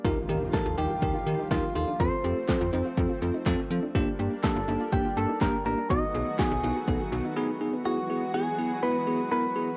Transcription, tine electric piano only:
0.05 D#4 G4 A#4
0.29 D#4 G4 A#4
0.53 D#4 G4 A#4
0.78 D#4 G4 A#4
1.02 D#4 G4 A#4
1.27 D#4 G4 A#4
1.51 D#4 G4 A#4
1.75 D#4 G4 A4
2.00 C4 F4 A4
2.24 C4 F4 A4
2.49 C4 F4 A4
2.73 C4 F4 C5
2.97 C4 F4 A4
3.22 C4 F4 A4
3.46 C4 F4 A4
3.71 C4 F4 A4
3.95 A#3 D4 G4
4.19 A#3 D4 G4
4.44 A#3 D4 G4
4.68 A#3 D4 G4
4.92 A#3 D4 G4
5.17 A#3 D4 G4
5.41 A#3 D4 G4
5.66 A#3 D4 G4
5.90 B3 D#4 F#4
6.14 B3 D#4 F#4
6.39 B3 D#4 F#4
6.63 B3 D#4 F#4
6.88 B3 D#4 A4
7.12 B3 D#4 F#4
7.36 B3 D#4 G#4 B5
7.61 B3 D#4 G#4
7.85 B3 E4 G#4
8.10 B3 E4 G#4
8.34 B3 E4 G#4
8.58 B3 E4 G#4
8.83 B3 E4 B4
9.07 B3 E4 G#4
9.32 B3 E4 A#4
9.56 B3 E4 G#4

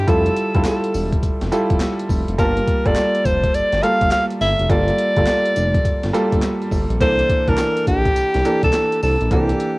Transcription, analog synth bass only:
0.08 F1
0.55 F1
0.95 E1
1.23 F1
1.42 F1
1.71 F1
2.10 F1
2.28 F1
2.39 G1
2.86 G1
3.26 F1
3.54 G1
3.73 G1
4.02 G1
4.41 G1
4.60 F1
4.70 G1
5.17 G1
5.57 F1
5.85 G1
6.04 G1
6.33 G1
6.72 G1
6.90 A#1
7.01 C2
7.48 C2
7.87 A#1
8.17 C2
8.35 C2
8.63 C2
9.03 C2
9.21 A#1
9.31 C2

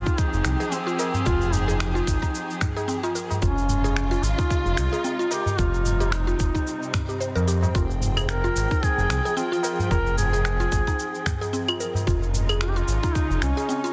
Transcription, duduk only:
Already playing: F4
0.19 D#4
0.73 C4
1.27 F4
1.53 D#4
3.42 C#4
4.23 F4
5.32 G4
5.59 F4
6.13 D#4
8.30 A#4
8.83 G#4
9.37 F4
9.91 A#4
10.18 G#4
12.62 F4
12.69 G4
12.77 F4
13.15 D#4
13.43 C#4

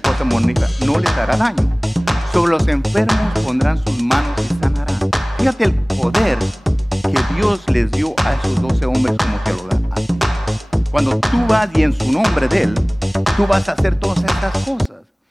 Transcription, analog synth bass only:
0.05 G1
0.31 G2
0.56 A1
0.82 A2
0.94 A2
1.07 A1
1.32 A2
1.58 A1
1.83 A2
2.09 A1
2.34 A2
2.59 A1
2.85 A2
2.97 A2
3.10 A1
3.35 A2
3.61 A1
3.86 A2
4.12 A1
4.37 A2
4.63 G1
4.88 G2
5.01 G2
5.14 G1
5.39 G2
5.65 G1
5.90 G2
6.15 G1
6.41 G2
6.66 G1
6.92 G2
7.04 G2
7.17 G1
7.42 G2
7.68 G1
7.93 G2
8.19 G1
8.44 G2
8.69 A1
8.95 A2
9.07 A2
9.20 A1
9.46 A2
9.71 A1
9.97 A2
10.22 A1
10.47 A2
10.73 A1
10.98 A2
11.11 A2
11.24 A1
11.49 A2
11.75 A1
12.00 A2
12.26 A1
12.51 A2
12.77 G1
13.02 G2
13.15 G2
13.27 G1
13.53 G2
13.78 G1
14.04 G2
14.29 G1
14.54 G2
14.80 G1

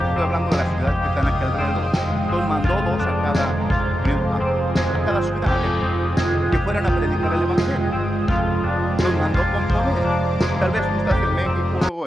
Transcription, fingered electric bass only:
Already playing: F1
0.17 F1
0.52 F1
0.88 F1
1.23 F1
1.58 F1
1.94 F1
2.29 G1
2.64 F1
2.99 F1
3.34 F1
3.70 F1
4.05 F1
4.41 F1
4.77 F1
5.11 G1
5.46 F1
5.82 F1
6.18 F1
6.52 F1
6.87 F1
7.23 F1
7.58 F1
7.94 G1
8.29 F1
8.64 F1
9.00 F1
9.35 F1
9.70 F1
10.05 F1
10.40 F1
10.76 G1
11.11 F1
11.46 F1
11.82 F1

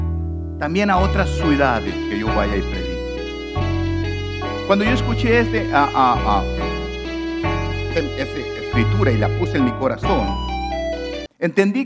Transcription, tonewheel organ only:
Already playing: G#3 D4 E4 F#4
4.85 G#3 E4 F#4 D5
10.01 A3 D#4 F4 G4
10.46 G#3 D4 E4 F#4

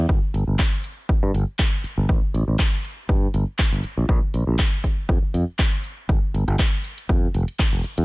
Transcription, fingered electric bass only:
0.09 G1
0.34 G1
0.47 G1
1.23 G2
1.34 G1
1.84 muted fingered electric bass stroke
1.98 G1
2.09 A1
2.34 A1
2.48 A1
3.09 G2
3.34 G1
3.72 G1
3.84 muted fingered electric bass stroke
3.97 A#1
4.09 A#1
4.34 A#1
4.47 A#1
5.09 F2
5.34 F2
6.09 G1
6.34 G1
6.48 G1
7.09 F2
7.35 F1
7.73 F1
7.84 muted fingered electric bass stroke
7.98 E2

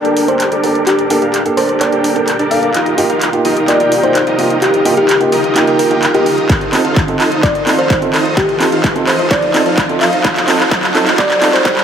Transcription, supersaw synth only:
0.05 D4 G4 A4 A#4 G5
0.52 D4 G4 A4 A#4 D5
0.87 D4 G4 A4 A#4 D5
1.22 D4 G4 A4 A#4 F5
1.57 D4 G4 A4 A#4 D5
1.92 D4 G4 A4 A#4 G5
2.39 D4 G4 A4 A#4 D5
2.75 D#4 F4 G4 A#4 D#5
3.10 D#4 F4 G4 A#4 F5
3.45 D#4 F4 G4 A#4 D#5
3.80 D#4 F4 G4 A#4 G5
4.27 D#4 F4 G4 A#4 D#5
4.62 D#4 F4 G4 A#4 D#5
4.97 D#4 F4 G4 A#4 F5
5.32 D#4 F4 G4 A#4 D#5
5.68 D#4 F4 G4 A#4 G5
6.14 D#4 F4 G4 A#4 D#5
6.50 D#4 F4 A4 C5 D#5
6.85 D#4 F4 A4 C5 F5
7.20 D#4 F4 A4 C5 D#5
7.43 D#4 F4 A4 C5 D#5
7.78 D#4 F4 A4 C5 F5
8.14 D#4 F4 A4 C5 D#5
8.37 D#4 F4 A4 C5 D#5
8.72 D#4 F4 A4 C5 F5
9.07 D#4 F4 A4 C5 D#5
9.31 D#4 F4 A4 C5 D#5
9.66 D#4 F4 A4 C5 F5
10.01 D#4 F4 A4 C5 D#5
10.25 D#4 F4 A4 C5 D#5
10.60 D#4 F4 A4 C5 F5
10.71 D#4 F4 A4 C5 D#5
11.07 D#4 F4 A4 C5 F5
11.18 D#4 F4 A4 C5 D#5
11.53 D#4 F4 A4 C5 F5
11.65 D#4 F4 A4 C5 D#5

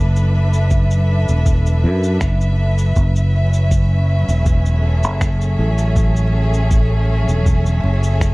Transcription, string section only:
Already playing: F#3 D4 A4 B4 E5
2.96 F#3
3.36 C#4
4.35 G#4
4.79 A4

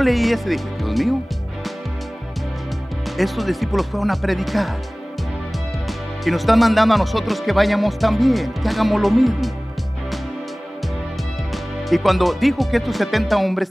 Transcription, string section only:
0.10 E3 G3 B3 D4
1.50 E3 G3 B3 D4
2.38 E3 G3 C4 D4
2.90 E3 G3 C4 D4
4.32 E3 G3 C4 D4
5.18 E3 G3 B3 D4
5.75 E3 G3 B3 D4
7.15 E3 G3 B3 D4
8.02 E3 G3 C4 D4
8.55 E3 G3 C4 D4
9.96 E3 G3 C4 D4
10.83 E3 G3 B3 D4
11.40 E3 G3 B3 D4
12.80 E3 G3 B3 D4

